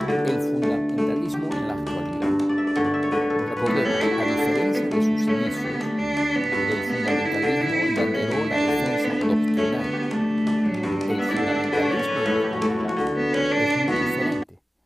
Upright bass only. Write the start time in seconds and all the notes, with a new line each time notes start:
0.10 D2
0.62 D2
1.16 D2
1.51 D2
1.69 D2
2.05 A1
2.23 G1
2.77 G1
3.30 A1
3.67 A1
3.85 A1
4.20 E2
4.38 D2
4.92 D2
5.45 D2
5.81 D2
5.99 D2
6.35 A1
6.53 G1
7.08 G1
7.61 A1
7.97 A1
8.14 A1
8.50 E2
8.68 D2
9.22 D2
9.75 D2
10.13 D2
10.30 D2
10.65 A1
10.84 G1
11.37 G1
11.91 A1
12.26 A1
12.45 A1
12.80 E2
12.98 D2
13.33 D2
13.52 A1
13.88 D2
14.06 A1